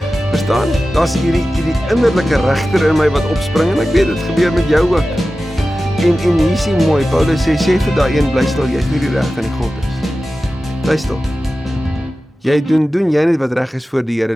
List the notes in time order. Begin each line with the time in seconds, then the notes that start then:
Already playing: G3 A3 D4 G4 A4 D5 G5 D6
0.13 G1 A3 D4 G4 A4, kick, closed hi-hat
0.32 G1 G3 A3 D4 G4, snare, closed hi-hat
0.52 C2 C3 C4 E4 G4 C5 E5 E6, open hi-hat
0.56 C4
0.73 C3 G3 C4 E4 G4 C5, kick, closed hi-hat
0.93 C2 C4 E4 G4, kick, snare, closed hi-hat
1.04 E5
1.13 C2 G3 C4 E4, snare, closed hi-hat
1.17 G4
1.34 C2 E4 G4 E5, kick, closed hi-hat
1.38 C4
1.54 C2 C3 G3 C4 E4 G4, kick, closed hi-hat
1.74 C2 C4 E4 G4 C5, kick, closed hi-hat
1.94 C2 G3 C4 E4 G4 C5 C6, snare
2.05 snare
2.14 C2 C4 E4 G4 G5, snare
2.26 snare
2.34 G1 G3 A3 D4 G4 A4 D5 G5 D6, kick, splash
2.54 G1 A3 D4 G4, snare, closed hi-hat
2.74 G1 G3 A3 D4 G4 E5, snare, closed hi-hat
2.94 G1 A3 D4 G4, closed hi-hat
3.15 G1 G3 A3 D4 G4 D5, kick, closed hi-hat
3.36 G1 A3 D4 G4 A4, kick, closed hi-hat
3.56 G1 G3 A3 D4 G4, snare, closed hi-hat
3.75 A1 A2 A3 C4 E4 A4 C5 E5 C6, open hi-hat
3.79 A3
3.96 A2 E3 A3 C4 E4 C5, kick, closed hi-hat
4.16 A1 C4 E4, closed hi-hat
4.20 A3
4.29 E5
4.37 A1 E3 A3 C4 E4, snare, closed hi-hat
4.57 A1 A3 C4 E4 E5, kick, closed hi-hat
4.76 A1 A2 E3 A3 C4 E4, kick, closed hi-hat
4.97 A1 A3 C4 E4 A4, kick, closed hi-hat
5.17 A1 E3 A3 C4 E4, snare, closed hi-hat
5.37 A1 A3 C4 E4, open hi-hat
5.57 G1 G3 A3 D4 G4 A4 D5 G5 D6, kick, closed hi-hat
5.78 G1 A3 D4 G4, snare, closed hi-hat
5.98 G1 G3 A3 D4 G4 E5, snare, closed hi-hat
6.19 G1 A3 D4 G4, closed hi-hat
6.39 G1 G3 A3 D4 G4 D5, kick, closed hi-hat
6.59 G1 A3 D4 G4 A4, kick, closed hi-hat
6.79 G1 G3 A3 D4 G4, snare, closed hi-hat
6.83 G4
6.88 C5
6.99 C2 C3 C4 E4 G4 C5 E5 E6, open hi-hat
7.03 C4
7.19 C3 G3 C4 E4 G4 E5, kick, closed hi-hat
7.39 C2 C4 E4 G4, kick, snare, closed hi-hat
7.60 C2 G3 C4 E4 G4 B4, snare, closed hi-hat
7.80 C2 C4 E4 G4 C5, kick, closed hi-hat
8.00 C2 C3 G3 C4 E4 G4, kick, closed hi-hat
8.20 C2 C4 E4 G4 C5, kick, closed hi-hat
8.40 C2 G3 C4 E4 G4, snare, closed hi-hat
8.61 C2 C4 E4 G4, open hi-hat
8.81 C2 C3 G3 C4 E4 G4, kick, crash
9.01 C2 C4 E4 G4, closed hi-hat
9.21 G3 C4 E4 G4 C5, snare, closed hi-hat
9.42 C2 C4 E4 G4, closed hi-hat
9.61 C2 C3 G3 C4 E4 G4, kick, closed hi-hat
9.82 C2 C4 E4 G4, kick, closed hi-hat
10.02 C2 G3 C4 E4 G4, snare, closed hi-hat
10.22 B1 C4 E4 G4, open hi-hat
10.42 C2 C3 G3 C4 E4 G4, kick, closed hi-hat
10.63 C2 C4 E4 G4, snare, closed hi-hat
10.83 G3 C4 E4 G4 C5, snare, closed hi-hat
11.03 C2 C4 E4 G4, kick, closed hi-hat
11.24 C2 C3 G3 C4 E4 G4, kick, closed hi-hat
11.44 C2 C4 E4 G4, kick, closed hi-hat
11.64 C2 G3 C4 E4 G4, snare
11.75 high tom
11.84 F#1 C4 E4 G4, mid tom
11.96 floor tom
12.46 D4
12.66 C4